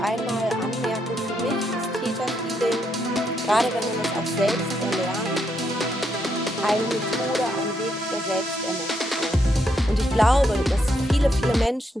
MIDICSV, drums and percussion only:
0, 0, Header, 1, 2, 480
1, 0, Start_track
1, 0, Key_signature, 0, "major"
1, 0, Tempo, 441176
1, 556, Time_signature, 4, 2, 24, 8
1, 12682, End_track
2, 0, Start_track
2, 0, Title_t, "Drums"
2, 76, Note_on_c, 9, 42, 78
2, 185, Note_off_c, 9, 42, 0
2, 196, Note_on_c, 9, 42, 51
2, 305, Note_off_c, 9, 42, 0
2, 315, Note_on_c, 9, 46, 106
2, 424, Note_off_c, 9, 46, 0
2, 436, Note_on_c, 9, 42, 48
2, 544, Note_off_c, 9, 42, 0
2, 556, Note_on_c, 9, 37, 65
2, 556, Note_on_c, 9, 42, 78
2, 664, Note_off_c, 9, 37, 0
2, 664, Note_off_c, 9, 42, 0
2, 675, Note_on_c, 9, 42, 50
2, 784, Note_off_c, 9, 42, 0
2, 796, Note_on_c, 9, 46, 108
2, 904, Note_off_c, 9, 46, 0
2, 916, Note_on_c, 9, 37, 86
2, 916, Note_on_c, 9, 42, 53
2, 1024, Note_off_c, 9, 37, 0
2, 1024, Note_off_c, 9, 42, 0
2, 1036, Note_on_c, 9, 42, 72
2, 1144, Note_off_c, 9, 42, 0
2, 1156, Note_on_c, 9, 42, 50
2, 1265, Note_off_c, 9, 42, 0
2, 1276, Note_on_c, 9, 46, 109
2, 1385, Note_off_c, 9, 46, 0
2, 1396, Note_on_c, 9, 42, 48
2, 1505, Note_off_c, 9, 42, 0
2, 1516, Note_on_c, 9, 42, 78
2, 1625, Note_off_c, 9, 42, 0
2, 1636, Note_on_c, 9, 42, 50
2, 1745, Note_off_c, 9, 42, 0
2, 1756, Note_on_c, 9, 46, 113
2, 1865, Note_off_c, 9, 46, 0
2, 1876, Note_on_c, 9, 42, 46
2, 1985, Note_off_c, 9, 42, 0
2, 1996, Note_on_c, 9, 42, 74
2, 2105, Note_off_c, 9, 42, 0
2, 2116, Note_on_c, 9, 37, 86
2, 2116, Note_on_c, 9, 42, 50
2, 2225, Note_off_c, 9, 37, 0
2, 2225, Note_off_c, 9, 42, 0
2, 2236, Note_on_c, 9, 46, 109
2, 2345, Note_off_c, 9, 46, 0
2, 2357, Note_on_c, 9, 42, 50
2, 2465, Note_off_c, 9, 42, 0
2, 2476, Note_on_c, 9, 38, 51
2, 2476, Note_on_c, 9, 42, 77
2, 2476, Note_on_c, 9, 54, 47
2, 2585, Note_off_c, 9, 38, 0
2, 2585, Note_off_c, 9, 42, 0
2, 2585, Note_off_c, 9, 54, 0
2, 2597, Note_on_c, 9, 42, 51
2, 2597, Note_on_c, 9, 54, 22
2, 2706, Note_off_c, 9, 42, 0
2, 2706, Note_off_c, 9, 54, 0
2, 2717, Note_on_c, 9, 46, 107
2, 2717, Note_on_c, 9, 54, 76
2, 2825, Note_off_c, 9, 46, 0
2, 2825, Note_off_c, 9, 54, 0
2, 2837, Note_on_c, 9, 42, 52
2, 2837, Note_on_c, 9, 54, 34
2, 2946, Note_off_c, 9, 42, 0
2, 2946, Note_off_c, 9, 54, 0
2, 2957, Note_on_c, 9, 38, 48
2, 2957, Note_on_c, 9, 42, 77
2, 2957, Note_on_c, 9, 54, 45
2, 3065, Note_off_c, 9, 38, 0
2, 3065, Note_off_c, 9, 42, 0
2, 3065, Note_off_c, 9, 54, 0
2, 3077, Note_on_c, 9, 42, 50
2, 3077, Note_on_c, 9, 54, 21
2, 3185, Note_off_c, 9, 42, 0
2, 3185, Note_off_c, 9, 54, 0
2, 3196, Note_on_c, 9, 46, 104
2, 3196, Note_on_c, 9, 54, 76
2, 3305, Note_off_c, 9, 46, 0
2, 3305, Note_off_c, 9, 54, 0
2, 3316, Note_on_c, 9, 42, 51
2, 3316, Note_on_c, 9, 54, 34
2, 3425, Note_off_c, 9, 42, 0
2, 3425, Note_off_c, 9, 54, 0
2, 3436, Note_on_c, 9, 38, 53
2, 3436, Note_on_c, 9, 42, 75
2, 3436, Note_on_c, 9, 54, 44
2, 3545, Note_off_c, 9, 38, 0
2, 3545, Note_off_c, 9, 42, 0
2, 3545, Note_off_c, 9, 54, 0
2, 3556, Note_on_c, 9, 42, 53
2, 3556, Note_on_c, 9, 54, 24
2, 3665, Note_off_c, 9, 42, 0
2, 3665, Note_off_c, 9, 54, 0
2, 3676, Note_on_c, 9, 46, 105
2, 3676, Note_on_c, 9, 54, 76
2, 3785, Note_off_c, 9, 46, 0
2, 3785, Note_off_c, 9, 54, 0
2, 3797, Note_on_c, 9, 42, 46
2, 3797, Note_on_c, 9, 54, 31
2, 3905, Note_off_c, 9, 42, 0
2, 3905, Note_off_c, 9, 54, 0
2, 3916, Note_on_c, 9, 38, 58
2, 3916, Note_on_c, 9, 42, 79
2, 3916, Note_on_c, 9, 54, 45
2, 4025, Note_off_c, 9, 38, 0
2, 4025, Note_off_c, 9, 42, 0
2, 4025, Note_off_c, 9, 54, 0
2, 4036, Note_on_c, 9, 42, 47
2, 4036, Note_on_c, 9, 54, 21
2, 4145, Note_off_c, 9, 42, 0
2, 4145, Note_off_c, 9, 54, 0
2, 4156, Note_on_c, 9, 46, 106
2, 4156, Note_on_c, 9, 54, 76
2, 4265, Note_off_c, 9, 46, 0
2, 4265, Note_off_c, 9, 54, 0
2, 4277, Note_on_c, 9, 42, 51
2, 4277, Note_on_c, 9, 54, 32
2, 4386, Note_off_c, 9, 42, 0
2, 4386, Note_off_c, 9, 54, 0
2, 4397, Note_on_c, 9, 38, 65
2, 4397, Note_on_c, 9, 42, 85
2, 4397, Note_on_c, 9, 54, 43
2, 4506, Note_off_c, 9, 38, 0
2, 4506, Note_off_c, 9, 42, 0
2, 4506, Note_off_c, 9, 54, 0
2, 4517, Note_on_c, 9, 42, 51
2, 4517, Note_on_c, 9, 54, 22
2, 4625, Note_off_c, 9, 42, 0
2, 4625, Note_off_c, 9, 54, 0
2, 4637, Note_on_c, 9, 46, 100
2, 4637, Note_on_c, 9, 54, 75
2, 4745, Note_off_c, 9, 46, 0
2, 4745, Note_off_c, 9, 54, 0
2, 4757, Note_on_c, 9, 42, 55
2, 4757, Note_on_c, 9, 54, 34
2, 4866, Note_off_c, 9, 42, 0
2, 4866, Note_off_c, 9, 54, 0
2, 4877, Note_on_c, 9, 38, 67
2, 4877, Note_on_c, 9, 42, 78
2, 4877, Note_on_c, 9, 54, 46
2, 4986, Note_off_c, 9, 38, 0
2, 4986, Note_off_c, 9, 42, 0
2, 4986, Note_off_c, 9, 54, 0
2, 4997, Note_on_c, 9, 42, 53
2, 4997, Note_on_c, 9, 54, 21
2, 5106, Note_off_c, 9, 42, 0
2, 5106, Note_off_c, 9, 54, 0
2, 5117, Note_on_c, 9, 46, 107
2, 5117, Note_on_c, 9, 54, 79
2, 5225, Note_off_c, 9, 46, 0
2, 5225, Note_off_c, 9, 54, 0
2, 5237, Note_on_c, 9, 42, 53
2, 5237, Note_on_c, 9, 54, 33
2, 5346, Note_off_c, 9, 42, 0
2, 5346, Note_off_c, 9, 54, 0
2, 5357, Note_on_c, 9, 38, 66
2, 5357, Note_on_c, 9, 42, 82
2, 5357, Note_on_c, 9, 54, 46
2, 5465, Note_off_c, 9, 38, 0
2, 5465, Note_off_c, 9, 42, 0
2, 5465, Note_off_c, 9, 54, 0
2, 5477, Note_on_c, 9, 42, 53
2, 5477, Note_on_c, 9, 54, 24
2, 5585, Note_off_c, 9, 42, 0
2, 5585, Note_off_c, 9, 54, 0
2, 5596, Note_on_c, 9, 46, 97
2, 5596, Note_on_c, 9, 54, 76
2, 5705, Note_off_c, 9, 46, 0
2, 5705, Note_off_c, 9, 54, 0
2, 5717, Note_on_c, 9, 42, 50
2, 5717, Note_on_c, 9, 54, 31
2, 5825, Note_off_c, 9, 42, 0
2, 5825, Note_off_c, 9, 54, 0
2, 5836, Note_on_c, 9, 38, 71
2, 5836, Note_on_c, 9, 42, 76
2, 5836, Note_on_c, 9, 54, 47
2, 5945, Note_off_c, 9, 38, 0
2, 5945, Note_off_c, 9, 42, 0
2, 5945, Note_off_c, 9, 54, 0
2, 5956, Note_on_c, 9, 42, 55
2, 5956, Note_on_c, 9, 54, 22
2, 6065, Note_off_c, 9, 42, 0
2, 6065, Note_off_c, 9, 54, 0
2, 6076, Note_on_c, 9, 46, 105
2, 6076, Note_on_c, 9, 54, 75
2, 6185, Note_off_c, 9, 46, 0
2, 6185, Note_off_c, 9, 54, 0
2, 6196, Note_on_c, 9, 42, 52
2, 6196, Note_on_c, 9, 54, 35
2, 6305, Note_off_c, 9, 42, 0
2, 6305, Note_off_c, 9, 54, 0
2, 6316, Note_on_c, 9, 38, 73
2, 6316, Note_on_c, 9, 42, 86
2, 6316, Note_on_c, 9, 54, 44
2, 6425, Note_off_c, 9, 38, 0
2, 6425, Note_off_c, 9, 42, 0
2, 6425, Note_off_c, 9, 54, 0
2, 6436, Note_on_c, 9, 42, 54
2, 6436, Note_on_c, 9, 54, 21
2, 6545, Note_off_c, 9, 42, 0
2, 6545, Note_off_c, 9, 54, 0
2, 6556, Note_on_c, 9, 38, 72
2, 6556, Note_on_c, 9, 46, 102
2, 6556, Note_on_c, 9, 54, 76
2, 6665, Note_off_c, 9, 38, 0
2, 6665, Note_off_c, 9, 46, 0
2, 6665, Note_off_c, 9, 54, 0
2, 6676, Note_on_c, 9, 42, 56
2, 6676, Note_on_c, 9, 54, 34
2, 6785, Note_off_c, 9, 42, 0
2, 6785, Note_off_c, 9, 54, 0
2, 6796, Note_on_c, 9, 38, 79
2, 6796, Note_on_c, 9, 42, 81
2, 6796, Note_on_c, 9, 54, 42
2, 6905, Note_off_c, 9, 38, 0
2, 6905, Note_off_c, 9, 42, 0
2, 6905, Note_off_c, 9, 54, 0
2, 6916, Note_on_c, 9, 42, 53
2, 6916, Note_on_c, 9, 54, 22
2, 7025, Note_off_c, 9, 42, 0
2, 7025, Note_off_c, 9, 54, 0
2, 7036, Note_on_c, 9, 38, 83
2, 7036, Note_on_c, 9, 46, 102
2, 7036, Note_on_c, 9, 54, 75
2, 7144, Note_off_c, 9, 38, 0
2, 7144, Note_off_c, 9, 46, 0
2, 7144, Note_off_c, 9, 54, 0
2, 7156, Note_on_c, 9, 42, 58
2, 7156, Note_on_c, 9, 54, 32
2, 7265, Note_off_c, 9, 42, 0
2, 7265, Note_off_c, 9, 54, 0
2, 7277, Note_on_c, 9, 38, 88
2, 7277, Note_on_c, 9, 42, 85
2, 7277, Note_on_c, 9, 54, 45
2, 7385, Note_off_c, 9, 38, 0
2, 7385, Note_off_c, 9, 42, 0
2, 7385, Note_off_c, 9, 54, 0
2, 7396, Note_on_c, 9, 42, 57
2, 7396, Note_on_c, 9, 54, 23
2, 7505, Note_off_c, 9, 42, 0
2, 7505, Note_off_c, 9, 54, 0
2, 7516, Note_on_c, 9, 38, 88
2, 7516, Note_on_c, 9, 46, 101
2, 7516, Note_on_c, 9, 54, 77
2, 7625, Note_off_c, 9, 38, 0
2, 7625, Note_off_c, 9, 46, 0
2, 7625, Note_off_c, 9, 54, 0
2, 7636, Note_on_c, 9, 42, 52
2, 7636, Note_on_c, 9, 54, 31
2, 7745, Note_off_c, 9, 42, 0
2, 7745, Note_off_c, 9, 54, 0
2, 7756, Note_on_c, 9, 38, 93
2, 7756, Note_on_c, 9, 42, 83
2, 7756, Note_on_c, 9, 54, 43
2, 7865, Note_off_c, 9, 38, 0
2, 7865, Note_off_c, 9, 42, 0
2, 7865, Note_off_c, 9, 54, 0
2, 7876, Note_on_c, 9, 42, 53
2, 7876, Note_on_c, 9, 54, 22
2, 7985, Note_off_c, 9, 42, 0
2, 7985, Note_off_c, 9, 54, 0
2, 7996, Note_on_c, 9, 38, 89
2, 7996, Note_on_c, 9, 46, 100
2, 7996, Note_on_c, 9, 54, 75
2, 8105, Note_off_c, 9, 38, 0
2, 8105, Note_off_c, 9, 46, 0
2, 8105, Note_off_c, 9, 54, 0
2, 8116, Note_on_c, 9, 42, 54
2, 8116, Note_on_c, 9, 54, 32
2, 8225, Note_off_c, 9, 42, 0
2, 8225, Note_off_c, 9, 54, 0
2, 9676, Note_on_c, 9, 38, 65
2, 9785, Note_off_c, 9, 38, 0
2, 9797, Note_on_c, 9, 38, 64
2, 9905, Note_off_c, 9, 38, 0
2, 9916, Note_on_c, 9, 38, 82
2, 10025, Note_off_c, 9, 38, 0
2, 10036, Note_on_c, 9, 38, 85
2, 10145, Note_off_c, 9, 38, 0
2, 10156, Note_on_c, 9, 36, 117
2, 10157, Note_on_c, 9, 42, 89
2, 10157, Note_on_c, 9, 49, 110
2, 10157, Note_on_c, 9, 54, 42
2, 10265, Note_off_c, 9, 36, 0
2, 10266, Note_off_c, 9, 42, 0
2, 10266, Note_off_c, 9, 49, 0
2, 10266, Note_off_c, 9, 54, 0
2, 10276, Note_on_c, 9, 42, 55
2, 10276, Note_on_c, 9, 54, 19
2, 10385, Note_off_c, 9, 42, 0
2, 10385, Note_off_c, 9, 54, 0
2, 10397, Note_on_c, 9, 46, 108
2, 10397, Note_on_c, 9, 54, 72
2, 10505, Note_off_c, 9, 46, 0
2, 10505, Note_off_c, 9, 54, 0
2, 10517, Note_on_c, 9, 37, 79
2, 10517, Note_on_c, 9, 42, 56
2, 10517, Note_on_c, 9, 54, 33
2, 10625, Note_off_c, 9, 37, 0
2, 10625, Note_off_c, 9, 42, 0
2, 10625, Note_off_c, 9, 54, 0
2, 10637, Note_on_c, 9, 36, 127
2, 10637, Note_on_c, 9, 38, 124
2, 10637, Note_on_c, 9, 42, 85
2, 10637, Note_on_c, 9, 54, 41
2, 10745, Note_off_c, 9, 36, 0
2, 10745, Note_off_c, 9, 38, 0
2, 10745, Note_off_c, 9, 42, 0
2, 10745, Note_off_c, 9, 54, 0
2, 10757, Note_on_c, 9, 42, 55
2, 10757, Note_on_c, 9, 54, 21
2, 10865, Note_off_c, 9, 42, 0
2, 10865, Note_off_c, 9, 54, 0
2, 10877, Note_on_c, 9, 46, 110
2, 10877, Note_on_c, 9, 54, 74
2, 10985, Note_off_c, 9, 46, 0
2, 10985, Note_off_c, 9, 54, 0
2, 10997, Note_on_c, 9, 42, 57
2, 10997, Note_on_c, 9, 54, 32
2, 11105, Note_off_c, 9, 42, 0
2, 11105, Note_off_c, 9, 54, 0
2, 11116, Note_on_c, 9, 36, 122
2, 11117, Note_on_c, 9, 42, 80
2, 11117, Note_on_c, 9, 54, 39
2, 11225, Note_off_c, 9, 36, 0
2, 11225, Note_off_c, 9, 42, 0
2, 11225, Note_off_c, 9, 54, 0
2, 11237, Note_on_c, 9, 42, 59
2, 11237, Note_on_c, 9, 54, 21
2, 11345, Note_off_c, 9, 42, 0
2, 11345, Note_off_c, 9, 54, 0
2, 11357, Note_on_c, 9, 37, 76
2, 11357, Note_on_c, 9, 46, 103
2, 11357, Note_on_c, 9, 54, 69
2, 11465, Note_off_c, 9, 37, 0
2, 11465, Note_off_c, 9, 46, 0
2, 11465, Note_off_c, 9, 54, 0
2, 11477, Note_on_c, 9, 42, 56
2, 11477, Note_on_c, 9, 54, 30
2, 11586, Note_off_c, 9, 42, 0
2, 11586, Note_off_c, 9, 54, 0
2, 11596, Note_on_c, 9, 36, 113
2, 11597, Note_on_c, 9, 38, 127
2, 11597, Note_on_c, 9, 42, 81
2, 11597, Note_on_c, 9, 54, 42
2, 11705, Note_off_c, 9, 36, 0
2, 11706, Note_off_c, 9, 38, 0
2, 11706, Note_off_c, 9, 42, 0
2, 11706, Note_off_c, 9, 54, 0
2, 11717, Note_on_c, 9, 42, 57
2, 11717, Note_on_c, 9, 54, 21
2, 11826, Note_off_c, 9, 42, 0
2, 11826, Note_off_c, 9, 54, 0
2, 11837, Note_on_c, 9, 46, 101
2, 11837, Note_on_c, 9, 54, 67
2, 11946, Note_off_c, 9, 46, 0
2, 11946, Note_off_c, 9, 54, 0
2, 11957, Note_on_c, 9, 42, 56
2, 11957, Note_on_c, 9, 54, 30
2, 12066, Note_off_c, 9, 42, 0
2, 12066, Note_off_c, 9, 54, 0
2, 12076, Note_on_c, 9, 36, 115
2, 12077, Note_on_c, 9, 37, 61
2, 12077, Note_on_c, 9, 42, 81
2, 12077, Note_on_c, 9, 54, 42
2, 12185, Note_off_c, 9, 36, 0
2, 12186, Note_off_c, 9, 37, 0
2, 12186, Note_off_c, 9, 42, 0
2, 12186, Note_off_c, 9, 54, 0
2, 12197, Note_on_c, 9, 42, 54
2, 12197, Note_on_c, 9, 54, 20
2, 12306, Note_off_c, 9, 42, 0
2, 12306, Note_off_c, 9, 54, 0
2, 12317, Note_on_c, 9, 46, 111
2, 12317, Note_on_c, 9, 54, 72
2, 12426, Note_off_c, 9, 46, 0
2, 12426, Note_off_c, 9, 54, 0
2, 12437, Note_on_c, 9, 37, 83
2, 12437, Note_on_c, 9, 42, 55
2, 12437, Note_on_c, 9, 54, 30
2, 12546, Note_off_c, 9, 37, 0
2, 12546, Note_off_c, 9, 42, 0
2, 12546, Note_off_c, 9, 54, 0
2, 12557, Note_on_c, 9, 36, 127
2, 12557, Note_on_c, 9, 38, 127
2, 12557, Note_on_c, 9, 42, 82
2, 12557, Note_on_c, 9, 54, 42
2, 12665, Note_off_c, 9, 36, 0
2, 12666, Note_off_c, 9, 38, 0
2, 12666, Note_off_c, 9, 42, 0
2, 12666, Note_off_c, 9, 54, 0
2, 12682, End_track
0, 0, End_of_file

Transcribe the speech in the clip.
einmal anmerken, für mich ist Theta Healing, gerade wenn man das auch selbst erlernt, eine Methode, ein Weg der Selbstermächtigung. Und ich glaube, dass viele, viele Menschen